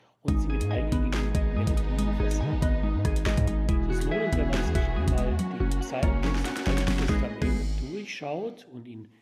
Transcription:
0.28 0.62 G#1 loud
0.28 1.12 G#3 loud
0.28 3.65 G#3 medium
0.28 3.65 B3 medium
0.28 3.65 D#4 medium
0.28 0.91 D#4 loud
0.28 kick loud
0.28 closed hi-hat medium
0.50 1.12 G#4 medium
0.50 1.34 G#4 medium
0.61 0.78 G#2 loud
0.61 closed hi-hat medium
0.71 1.33 D#5 medium
0.71 1.77 G#5 medium
0.77 0.91 G#1 medium
0.92 1.33 G#1 loud
0.92 1.99 B3 loud
0.92 2.19 D#4 medium
0.92 kick loud
0.92 closed hi-hat medium
1.13 1.55 G#3 medium
1.13 2.41 G#4 loud
1.13 snare loud
1.35 1.57 G#1 loud
1.35 2.19 G#4 medium
1.35 2.61 D#5 medium
1.35 kick medium
1.35 closed hi-hat medium
1.56 1.67 G#2 loud
1.56 1.76 G#3 loud
1.67 2.18 G#1 loud
1.67 kick medium
1.67 closed hi-hat medium
1.77 1.97 G#3 medium
1.77 closed hi-hat medium
1.99 2.82 G#3 loud
1.99 closed hi-hat medium
2.20 2.43 G#1 loud
2.20 2.82 D#4 medium
2.20 3.04 G#4 medium
2.31 closed hi-hat medium
2.41 2.54 D#3 medium
2.41 3.47 G#5 medium
2.52 2.62 G#1 loud
2.62 2.96 G#1 loud
2.62 3.69 B3 medium
2.62 3.25 D#5 medium
2.62 kick medium
2.62 closed hi-hat medium
2.83 3.25 G#3 medium
2.83 3.46 D#4 medium
2.95 3.04 G#2 loud
3.05 3.25 G#1 loud
3.05 3.69 G#4 medium
3.05 kick medium
3.05 cross-stick loud
3.05 closed hi-hat medium
3.16 closed hi-hat medium
3.26 3.37 G#1 loud
3.26 3.46 G#3 medium
3.26 3.69 D#5 medium
3.26 snare loud
3.37 3.47 G#2 loud
3.37 kick medium
3.37 closed hi-hat medium
3.47 3.68 G#1 loud
3.47 3.68 G#3 medium
3.47 3.68 D#4 medium
3.47 closed hi-hat medium
3.69 4.10 E1 loud
3.69 5.37 E3 medium
3.69 4.53 G#3 loud
3.69 5.37 B3 medium
3.69 4.31 E4 loud
3.69 7.06 F#4 medium
3.69 5.37 G#4 medium
3.69 kick loud
3.69 closed hi-hat medium
3.90 4.74 F#4 medium
3.90 4.53 F#4 medium
4.01 closed hi-hat medium
4.11 5.18 G#4 medium
4.11 4.74 E5 loud
4.33 4.67 E1 loud
4.33 5.39 B3 medium
4.33 5.39 E4 medium
4.33 kick medium
4.33 closed hi-hat medium
4.54 4.95 G#3 medium
4.54 5.39 F#4 loud
4.54 snare loud
4.65 4.75 E2 loud
4.75 4.98 E1 loud
4.75 5.39 F#4 medium
4.75 5.39 E5 medium
4.75 kick medium
4.75 closed hi-hat medium
4.96 5.07 E2 loud
4.96 5.16 G#3 loud
5.08 5.31 E1 loud
5.08 kick medium
5.08 closed hi-hat medium
5.18 5.39 G#3 medium
5.18 closed hi-hat medium
5.29 5.38 E2 loud
5.39 6.23 F#3 medium
5.39 7.07 A#3 medium
5.39 7.07 C#4 medium
5.39 closed hi-hat medium
5.60 5.81 F#1 loud
5.60 6.23 C#4 medium
5.60 6.44 F#4 medium
5.71 closed hi-hat medium
5.81 6.88 F#5 medium
6.03 6.44 F#1 loud
6.03 7.09 A#3 medium
6.03 6.65 C#5 medium
6.03 kick loud
6.03 closed hi-hat medium
6.24 6.65 F#3 medium
6.24 6.87 C#4 loud
6.24 snare medium
6.35 snare medium
6.45 7.09 F#4 medium
6.45 snare medium
6.45 closed hi-hat medium
6.57 snare medium
6.57 closed hi-hat medium
6.66 6.87 F#1 loud
6.66 6.87 F#3 medium
6.66 7.09 C#5 loud
6.66 snare medium
6.78 snare medium
6.78 closed hi-hat medium
6.88 7.08 F#1 loud
6.88 7.09 F#3 medium
6.88 7.08 C#4 medium
6.88 snare loud
6.88 open hi-hat soft
6.99 snare loud
7.09 7.22 G#1 loud
7.09 7.21 G#3 medium
7.09 7.29 G#3 medium
7.09 7.21 B3 medium
7.09 7.21 D#4 medium
7.09 7.29 G#4 medium
7.09 7.21 G#4 medium
7.09 7.29 B4 medium
7.09 7.29 D#5 medium
7.09 kick loud
7.09 snare medium
7.42 7.81 G#1 loud
7.42 7.61 G#3 medium
7.42 7.61 B3 medium
7.42 7.61 D#4 medium
7.42 7.61 G#4 medium
7.42 7.61 G#4 loud
7.42 kick loud
7.42 crash medium

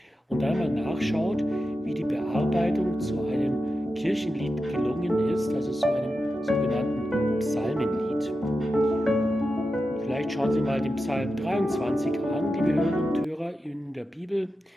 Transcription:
0.32 2.30 D2 soft
0.49 0.77 A3 soft
0.66 0.94 D4 soft
0.84 1.11 F#4 soft
1.01 1.28 A2 soft
1.18 1.45 A3 soft
1.34 1.62 D4 soft
1.51 2.05 F#4 soft
1.86 2.12 A3 soft
2.02 2.28 D4 soft
2.19 2.44 F#4 soft
2.35 4.38 D2 medium
2.51 2.77 A3 soft
2.67 2.93 D4 soft
2.84 3.10 F#4 soft
3.01 3.28 A2 soft
3.17 3.44 A3 soft
3.34 3.62 D4 soft
3.51 4.09 F#4 soft
3.86 4.16 A3 soft
4.04 4.34 D4 soft
4.22 4.40 F#4 soft
4.40 6.45 D2 soft
4.58 4.86 A3 soft
4.74 5.04 D4 soft
4.74 4.92 F#4 medium
4.93 5.22 F#4 soft
5.10 5.40 A2 soft
5.10 5.83 A4 medium
5.29 5.58 A3 soft
5.48 5.77 D4 soft
5.66 6.20 F#4 soft
5.83 6.49 D5 medium
6.01 6.27 A3 soft
6.17 6.43 D4 soft
6.34 6.59 F#4 soft
6.48 8.38 D2 soft
6.48 7.12 C#5 medium
6.65 6.91 A3 soft
6.82 7.07 D4 soft
6.98 7.23 F#4 soft
7.12 7.39 A2 soft
7.12 7.77 B4 medium
7.30 7.55 A3 soft
7.46 7.71 D4 soft
7.63 8.13 F#4 soft
7.76 8.41 A4 medium
7.93 8.19 A3 soft
8.10 8.36 D4 soft
8.26 8.42 F#4 soft
8.43 10.41 D2 medium
8.59 8.85 A3 soft
8.74 9.01 C#4 soft
8.74 9.07 A4 medium
8.91 9.18 E4 soft
9.06 9.34 A2 soft
9.06 9.74 C#5 medium
9.23 9.51 A3 soft
9.41 9.68 C#4 soft
9.57 10.13 E4 soft
9.73 10.44 B4 medium
9.91 10.20 A3 soft
10.08 10.37 C#4 soft
10.26 10.55 E4 soft
10.43 12.56 D2 soft
10.43 11.52 A4 medium
10.62 10.91 A3 soft
10.80 11.09 C#4 soft
10.97 11.27 E4 soft
11.16 11.45 A2 soft
11.34 11.63 A3 soft
11.52 11.82 C#4 soft
11.52 11.71 G4 medium
11.70 12.04 E4 soft
11.70 11.89 F#4 soft
11.87 12.06 D4 soft
12.05 12.35 A3 soft
12.05 12.24 E4 soft
12.23 12.41 C#4 soft
12.23 12.42 D4 medium
12.43 12.60 C#4 soft
12.43 12.61 E4 soft
12.59 13.24 D2 soft
12.59 12.77 D4 medium
12.77 13.05 F#3 soft
12.77 12.95 E4 medium
12.93 13.22 B3 soft
12.93 13.24 F#4 medium
13.11 13.24 D4 soft

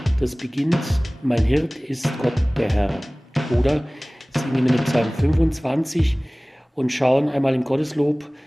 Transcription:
0.06 kick loud
0.06 closed hi-hat medium
0.39 closed hi-hat medium
0.58 closed hi-hat soft
0.72 snare loud
0.72 closed hi-hat medium
0.90 kick medium
1.05 closed hi-hat medium
1.37 kick loud
1.37 closed hi-hat medium
1.56 closed hi-hat soft
1.71 closed hi-hat medium
2.04 snare loud
2.04 closed hi-hat medium
2.24 snare soft
2.37 kick medium
2.37 closed hi-hat medium
2.56 snare soft
2.70 kick medium
2.70 closed hi-hat medium
2.89 snare soft
3.02 closed hi-hat medium
3.35 snare loud
3.35 open hi-hat medium
3.54 kick medium
3.69 closed hi-hat medium
4.02 closed hi-hat medium
4.21 closed hi-hat soft
4.34 snare medium
4.34 closed hi-hat medium
4.55 snare soft
4.68 snare medium
4.68 closed hi-hat medium
4.77 snare medium
4.77 closed hi-hat medium
4.86 snare medium
4.86 closed hi-hat medium
4.93 snare medium
4.93 closed hi-hat medium
5.02 snare soft
5.19 kick medium
5.19 closed hi-hat medium
5.33 kick loud
5.99 kick loud

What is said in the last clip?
Das beginnt, mein Hirt ist Gott der Herr. Oder Sie nehmen den Psalm 25 und schauen einmal im Gotteslob